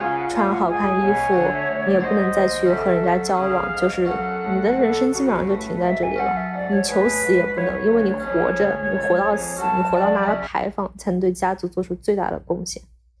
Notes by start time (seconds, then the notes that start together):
Already playing: B3 F4
0.00 C#3 F4 C#5 G#5
0.19 F#5
0.35 A2 F5
0.52 F#5
0.68 G#2 G#4 G#5
1.01 B2 C#5
1.31 A3 F#4 A4 F#5
1.36 D3
1.53 E5
1.69 D2
1.87 D5
1.99 C4 F#4 G#4
2.03 G#2 C5 D#5
2.35 D#2
2.65 C#4 F#4 A4
2.69 C#3 A4 E5
3.04 F#3
3.34 C#4 G#4 B4
3.39 C#3 G#4 F5
3.74 G#2
4.05 F#2 C#4 F#4 A4 F#5
4.09 F#2
4.44 A2
4.78 B2 A4
5.13 C#3 F#4
5.49 A2 B4
5.84 G#2 E5
6.03 G#5
6.16 F#2 C#4 F#4 A4 F#5
6.20 F#2 A4
6.37 E5
6.54 G#2 D5
6.72 C#5
6.88 A2 G#4 B4
7.22 G#2 F#4
7.56 F#2 E4 C#5
7.90 D2 F#4
8.20 F2 C#4 G#4 B4
8.24 F2 G#4 C#5
8.58 D2
8.92 C#2 A4
9.26 F2 G#4
9.56 F#2 C#4 F#4 A4
9.61 F#2 F#4 A5
9.95 F#3 D5
10.23 C#4 E4 G#4
10.28 C#3 G#4 E5